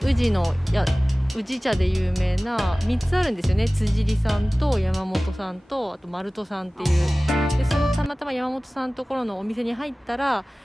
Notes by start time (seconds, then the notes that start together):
0.01 F1, kick, closed hi-hat
0.24 closed hi-hat
0.45 closed hi-hat
0.67 A1, closed hi-hat
0.87 C2, kick, cross-stick, closed hi-hat
1.09 closed hi-hat
1.30 closed hi-hat
1.52 closed hi-hat
1.73 F1, kick, closed hi-hat
1.95 closed hi-hat
2.16 G1, closed hi-hat
2.38 closed hi-hat
2.59 F1, kick, cross-stick, closed hi-hat
2.81 closed hi-hat
3.01 F1, closed hi-hat
3.23 closed hi-hat
3.44 G1, kick, closed hi-hat
3.67 closed hi-hat
3.87 A1, closed hi-hat
4.09 closed hi-hat
4.29 G1, kick, cross-stick, closed hi-hat
4.52 B1, closed hi-hat
4.72 E1, closed hi-hat
4.94 closed hi-hat
5.15 kick, snare
6.86 D2, kick, closed hi-hat, crash, cabasa
7.08 closed hi-hat
7.28 A3 D4 F4 A4, closed hi-hat, cabasa
7.50 B1, closed hi-hat, cabasa
7.71 A1 D5, kick, cross-stick, closed hi-hat
7.93 muted clean electric guitar stroke, closed hi-hat, cabasa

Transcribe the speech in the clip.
宇治のや 宇治茶で有名な3つあるんですよね。辻里さんと山本さんとあと丸戸さんっていう、でそのたまたま山本さんのところのお店に入ったら、